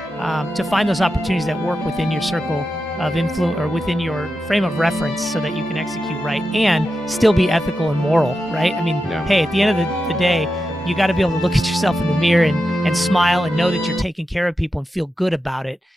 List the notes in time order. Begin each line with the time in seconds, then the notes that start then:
Already playing: E4
0.05 E5
0.10 D2 D3 B4 F5
0.40 F3
0.67 B3 A4
0.98 F3
1.25 D3 B4 G5
1.53 F3
1.81 B3 D5
2.09 F3
2.38 E2 C3 C5
2.66 E3
2.96 G3
3.25 C4
3.52 G3 B4
3.80 E3
4.07 C3 C5
4.36 E3
4.63 D2 F3 D5 B5
4.92 A3
5.20 D4 A5
5.48 F4
5.74 D4 F4
6.03 A3
6.30 F3 A4
6.58 A3
6.84 D4 B4
6.89 D5
7.13 F4
7.40 D4
7.67 A3
7.94 F3 A4
7.99 F5
8.22 A3
8.48 D4
8.78 F4
9.05 E2 C#3 G4 G5
9.34 E3
9.61 G3 B4
9.89 C#4
10.14 G3 C#5
10.19 A5
10.43 E3
10.69 C#3 B4
11.00 E3
11.26 F2 D3 A4
11.54 F3
11.80 A3 D5
12.13 D4
12.37 A3 C5
12.68 F3
12.95 D3
13.22 F3
13.49 D2 D3 B4
13.54 B5
13.77 F3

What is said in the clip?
um, to find those opportunities that work within your circle of influence or within your frame of reference so that you can execute right and still be ethical and moral, right? I mean, yeah. hey, at the end of the, the day, you got to be able to look at yourself in the mirror and and smile and know that you're taking care of people and feel good about it